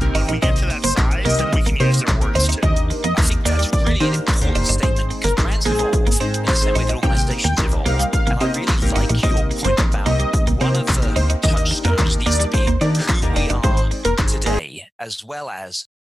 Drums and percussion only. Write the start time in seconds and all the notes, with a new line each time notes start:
0.01 closed hi-hat, shaker
0.15 open hi-hat, shaker
0.29 closed hi-hat, shaker
0.42 kick, shaker
0.56 closed hi-hat, shaker
0.70 open hi-hat, shaker
0.84 closed hi-hat, shaker
0.97 kick, clap, shaker
1.11 closed hi-hat, shaker
1.25 open hi-hat, shaker
1.39 closed hi-hat, shaker
1.53 kick, shaker
1.66 closed hi-hat, shaker
1.80 open hi-hat, shaker
1.94 closed hi-hat, shaker
2.08 kick, clap, shaker
2.21 closed hi-hat, shaker
2.35 open hi-hat, shaker
2.49 closed hi-hat, shaker
2.63 kick, shaker
2.76 closed hi-hat, shaker
2.90 open hi-hat, shaker
3.04 closed hi-hat, shaker
3.18 kick, clap, shaker
3.31 closed hi-hat, shaker
3.46 open hi-hat, shaker
3.59 closed hi-hat, shaker
3.73 kick, shaker
3.87 closed hi-hat, shaker
4.00 open hi-hat, shaker
4.14 closed hi-hat, shaker
4.28 kick, clap, shaker
4.41 closed hi-hat, shaker
4.55 open hi-hat, shaker
4.69 closed hi-hat, shaker
4.83 kick, shaker
4.96 closed hi-hat, shaker
5.11 open hi-hat, shaker
5.24 closed hi-hat, shaker
5.38 kick, clap, shaker
5.52 closed hi-hat, shaker
5.66 open hi-hat, shaker
5.79 closed hi-hat, shaker
5.93 kick, shaker
6.07 closed hi-hat, shaker
6.20 open hi-hat, shaker
6.34 closed hi-hat, shaker
6.48 kick, clap, shaker
6.62 closed hi-hat, shaker
6.75 open hi-hat, shaker
6.89 closed hi-hat, shaker
7.03 kick, shaker
7.17 closed hi-hat, shaker
7.31 open hi-hat, shaker
7.44 closed hi-hat, shaker
7.58 kick, clap, shaker
7.72 closed hi-hat, shaker
7.86 open hi-hat, shaker
7.99 closed hi-hat, shaker
8.13 kick, shaker
8.27 closed hi-hat, shaker
8.40 open hi-hat, shaker
8.54 closed hi-hat, shaker
8.68 kick, clap, shaker
8.82 closed hi-hat, shaker
8.96 open hi-hat, shaker
9.09 closed hi-hat, shaker
9.23 kick, shaker
9.37 closed hi-hat, shaker
9.51 open hi-hat, shaker
9.64 closed hi-hat, shaker
9.78 kick, clap, shaker
9.92 closed hi-hat, shaker
10.06 open hi-hat, shaker
10.20 closed hi-hat, shaker
10.33 kick, shaker
10.47 closed hi-hat, shaker
10.61 open hi-hat, shaker
10.75 closed hi-hat, shaker
10.88 kick, clap, shaker
11.02 closed hi-hat, shaker
11.16 open hi-hat, shaker
11.30 closed hi-hat, shaker
11.43 kick, shaker
11.57 closed hi-hat, shaker
11.71 open hi-hat, shaker
11.85 closed hi-hat, shaker
11.98 kick, clap, shaker
12.12 closed hi-hat, shaker
12.26 open hi-hat, shaker
12.40 closed hi-hat, shaker
12.54 kick, shaker
12.67 closed hi-hat, shaker
12.81 open hi-hat, shaker
12.95 closed hi-hat, shaker
13.08 kick, clap, shaker
13.22 closed hi-hat, shaker
13.36 open hi-hat, shaker
13.50 closed hi-hat, shaker
13.64 kick, shaker
13.77 closed hi-hat, shaker
13.91 open hi-hat, shaker
14.05 closed hi-hat, shaker
14.18 kick, clap, shaker
14.32 closed hi-hat, shaker
14.46 open hi-hat, shaker